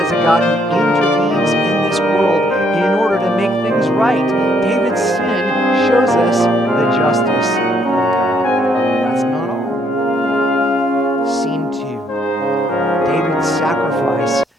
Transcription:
0.00 0.12 D#3 medium
0.00 0.12 G4 medium
0.10 0.49 A#2 medium
0.10 1.29 F3 medium
0.10 0.70 F4 medium
0.10 0.40 D5 medium
0.41 0.54 C5 medium
0.70 1.26 D3 medium
0.70 1.33 F4 medium
0.70 1.00 A#4 medium
1.01 1.14 D5 medium
1.30 1.59 A#2 medium
1.30 1.89 D#3 medium
1.30 1.90 G4 medium
1.30 1.90 D#5 medium
1.60 1.90 G#2 medium
1.90 2.20 G2 medium
1.90 2.34 G3 medium
1.90 2.50 A#4 medium
1.90 2.50 D#5 medium
2.21 2.50 G#2 medium
2.50 2.79 G2 medium
2.50 3.07 G3 medium
2.50 2.64 C5 medium
2.50 3.07 G5 medium
2.80 3.10 G2 medium
2.80 2.94 A#4 medium
3.10 3.72 A#2 medium
3.10 3.40 F3 medium
3.10 3.69 D5 medium
3.10 3.70 D5 medium
3.41 3.54 G3 medium
3.70 4.32 C3 medium
3.70 4.29 D#3 medium
3.70 3.84 C5 medium
3.70 4.87 D#5 medium
4.00 4.32 G4 medium
4.30 4.62 F2 medium
4.30 4.91 G3 medium
4.30 4.91 A#4 medium
4.60 4.89 G2 medium
4.89 5.18 G#2 medium
4.89 5.19 F3 medium
4.89 6.07 G#4 medium
4.89 6.06 C5 medium
5.19 5.32 F2 medium
5.19 5.32 G#3 medium
5.49 5.80 G2 medium
5.49 6.07 C4 loud
5.78 6.10 G#2 medium
6.07 6.66 A#2 medium
6.07 6.21 A#3 loud
6.07 6.66 G4 medium
6.07 6.68 D5 medium
6.37 6.50 F3 medium
6.67 6.96 C3 medium
6.67 7.24 G#3 loud
6.67 7.25 F4 medium
6.67 7.27 F5 medium
6.96 7.25 A#2 medium
7.26 7.39 F#2 medium
7.26 7.84 F#3 medium
7.26 7.84 D#4 medium
7.26 7.55 D#5 medium
7.55 7.84 A#2 medium
7.55 7.69 F#5 medium
7.85 8.44 F#2 medium
7.85 8.46 C#4 medium
7.85 8.75 F#4 medium
7.85 8.44 A#5 medium
8.44 8.74 G#2 medium
8.44 9.37 C4 medium
8.44 8.58 G#5 medium
8.74 9.06 A#2 medium
8.74 9.04 D#5 medium
9.05 9.34 C3 medium
9.05 9.62 G#4 medium
9.05 9.43 F#5 medium
9.35 9.65 A#2 medium
9.65 11.75 C#3 medium
9.65 9.94 G#3 medium
9.65 11.75 F4 medium
9.65 11.75 F5 medium
9.97 10.28 A#3 medium
10.26 10.56 G#3 medium
10.57 10.71 G#3 medium
10.88 11.17 C#4 medium
11.18 11.50 A#3 medium
11.48 11.78 G#3 medium
11.79 12.08 G#3 medium
12.09 12.66 G#2 medium
12.09 12.37 G#3 medium
12.09 12.71 D#4 medium
12.09 12.71 C5 medium
12.39 12.69 C#3 medium
12.69 12.99 G#2 medium
12.69 13.28 F3 medium
12.69 13.88 C#4 medium
12.69 12.98 A#4 medium
12.99 13.13 F2 medium
12.99 13.28 G#4 medium
13.29 13.58 F#2 medium
13.29 13.60 D#3 medium
13.29 13.88 A#4 medium
13.59 13.88 F#2 medium
13.59 13.88 A#2 medium
13.89 14.18 G#2 medium
13.89 14.44 C#3 medium
13.89 14.44 F4 medium
13.89 14.18 C5 medium
14.19 14.32 A#2 medium
14.19 14.44 C#5 medium

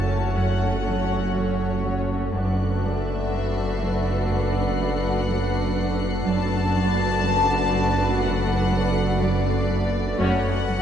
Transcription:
0.00 2.29 F#1 medium
0.00 2.29 F#1 soft
0.00 0.16 F#2 soft
0.00 2.29 F#2 soft
0.00 2.29 A3 soft
0.00 2.29 C#4 soft
0.00 0.80 E4 soft
0.00 2.29 F#4 soft
0.00 2.30 A4 medium
0.00 2.29 C#5 soft
0.00 2.30 C#5 medium
0.00 0.81 E5 soft
0.00 2.30 F#5 medium
0.00 0.35 A5 medium
0.35 0.66 F#2 medium
0.35 1.32 F#5 medium
0.86 1.15 F#3 soft
1.35 1.64 F#3 soft
1.35 2.33 C#5 medium
1.84 2.15 F#2 soft
1.84 4.76 F#5 soft
2.33 6.23 F#1 soft
2.33 6.23 F#1 medium
2.33 6.23 F#2 medium
2.33 2.63 F#2 medium
2.33 6.22 A3 soft
2.33 6.23 D4 soft
2.33 6.23 F#4 soft
2.33 6.23 A4 medium
2.33 6.26 B4 medium
2.33 6.23 B4 soft
2.33 6.26 D5 medium
2.33 9.66 F#6 soft
2.83 3.13 F#2 soft
2.83 5.74 D5 soft
2.83 4.27 E5 medium
3.32 3.62 F#2 soft
3.32 9.66 C7 soft
3.82 4.11 F#2 soft
4.30 4.60 F#2 medium
4.30 6.26 F#5 medium
4.80 5.09 F#3 soft
5.29 5.58 F#3 soft
5.77 6.07 F#2 soft
6.27 10.15 F#1 medium
6.27 6.56 F#2 medium
6.27 10.15 F#2 medium
6.27 10.15 A3 medium
6.27 10.15 D4 medium
6.27 10.15 F#4 medium
6.27 10.15 A4 medium
6.27 10.15 B4 medium
6.27 10.15 D5 medium
6.27 8.20 A5 loud
6.75 7.05 F#2 soft
7.25 7.54 F#2 soft
7.74 8.03 F#2 medium
8.23 8.53 F#2 medium
8.23 9.21 F#5 medium
8.72 9.01 F#3 soft
9.21 9.50 F#3 medium
9.21 10.19 D5 medium
9.70 10.00 F#2 soft
10.18 10.82 F#1 medium
10.18 10.27 F#1 medium
10.18 10.27 F#2 medium
10.18 10.49 F#2 medium
10.18 10.41 A3 medium
10.18 10.41 C#4 medium
10.18 10.42 F#4 medium
10.18 10.82 A4 medium
10.18 10.42 C#5 medium
10.18 10.82 C#5 medium
10.18 10.82 F#5 loud
10.18 10.82 A5 medium
10.69 10.82 F#2 medium
10.69 10.82 F#4 soft
10.69 10.82 F#5 soft

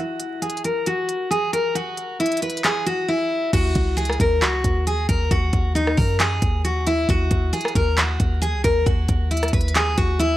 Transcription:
0.00 0.40 F#4 loud
0.20 closed hi-hat medium
0.42 0.62 G#4 medium
0.42 closed hi-hat medium
0.50 closed hi-hat soft
0.57 closed hi-hat soft
0.64 0.85 A#4 medium
0.64 closed hi-hat medium
0.86 1.28 F#4 medium
0.86 closed hi-hat medium
1.09 closed hi-hat medium
1.31 1.51 G#4 medium
1.31 closed hi-hat medium
1.53 1.74 A#4 medium
1.53 closed hi-hat medium
1.75 2.17 F#4 medium
1.75 closed hi-hat medium
1.97 closed hi-hat medium
2.20 2.40 E4 medium
2.20 closed hi-hat medium
2.26 closed hi-hat medium
2.32 closed hi-hat medium
2.37 closed hi-hat medium
2.42 2.63 B4 medium
2.42 closed hi-hat medium
2.50 closed hi-hat medium
2.57 closed hi-hat medium
2.64 2.85 G#4 medium
2.64 clap loud
2.64 closed hi-hat medium
2.86 3.07 F#4 medium
2.86 closed hi-hat medium
3.08 3.50 E4 medium
3.53 3.75 D#2 loud
3.53 3.95 F#4 loud
3.53 kick loud
3.53 closed hi-hat medium
3.53 crash medium
3.75 4.18 C#2 loud
3.75 kick medium
3.75 closed hi-hat medium
3.97 4.18 G#4 medium
3.97 closed hi-hat medium
4.05 closed hi-hat medium
4.10 cross-stick loud
4.10 closed hi-hat soft
4.20 4.44 D#2 loud
4.20 4.41 A#4 medium
4.20 kick loud
4.20 closed hi-hat medium
4.42 4.63 C#2 loud
4.42 4.84 F#4 medium
4.42 clap loud
4.42 closed hi-hat medium
4.64 5.07 D#2 loud
4.64 kick loud
4.64 closed hi-hat medium
4.87 5.07 G#4 medium
4.87 closed hi-hat medium
5.09 5.30 D#2 loud
5.09 5.29 A#4 medium
5.09 kick medium
5.09 closed hi-hat medium
5.31 5.52 D#2 loud
5.31 5.73 F#4 loud
5.31 kick loud
5.31 closed hi-hat medium
5.53 5.96 D#2 loud
5.53 kick medium
5.53 closed hi-hat medium
5.75 5.96 D#4 medium
5.75 closed hi-hat medium
5.87 cross-stick loud
5.97 6.40 F#2 loud
5.97 6.18 A#4 medium
5.97 kick loud
5.97 open hi-hat medium
6.20 6.61 G#4 medium
6.20 clap loud
6.20 closed hi-hat medium
6.42 7.06 D#2 loud
6.42 kick loud
6.42 closed hi-hat medium
6.64 6.85 F#4 medium
6.64 closed hi-hat medium
6.87 7.07 E4 medium
6.87 closed hi-hat medium
7.09 7.30 D#2 loud
7.09 7.51 F#4 loud
7.09 kick loud
7.09 closed hi-hat medium
7.31 7.52 D#2 loud
7.31 kick medium
7.31 closed hi-hat medium
7.53 7.73 G#4 medium
7.53 closed hi-hat medium
7.61 closed hi-hat medium
7.65 cross-stick loud
7.65 closed hi-hat soft
7.75 8.18 D#2 loud
7.75 7.96 A#4 medium
7.75 kick loud
7.75 closed hi-hat medium
7.97 8.39 F#4 medium
7.97 clap loud
7.97 closed hi-hat medium
8.20 8.55 D#2 loud
8.20 kick loud
8.20 closed hi-hat medium
8.42 8.62 G#4 medium
8.42 closed hi-hat medium
8.54 8.64 C#2 loud
8.64 8.86 D#2 loud
8.64 8.85 A#4 medium
8.64 kick medium
8.64 closed hi-hat medium
8.86 9.08 D#2 loud
8.86 9.28 F#4 medium
8.86 kick loud
8.86 closed hi-hat medium
9.09 9.52 D#2 loud
9.09 kick medium
9.09 closed hi-hat medium
9.31 9.51 E4 medium
9.31 closed hi-hat medium
9.37 closed hi-hat medium
9.43 cross-stick loud
9.43 closed hi-hat medium
9.48 closed hi-hat medium
9.53 9.96 D#2 loud
9.53 9.74 B4 medium
9.53 kick loud
9.53 closed hi-hat medium
9.61 closed hi-hat medium
9.68 closed hi-hat medium
9.75 9.96 G#4 medium
9.75 clap loud
9.75 closed hi-hat medium
9.98 10.37 D#2 loud
9.98 10.18 F#4 medium
9.98 kick medium
9.98 closed hi-hat medium
10.19 10.37 E4 medium
10.19 closed hi-hat medium

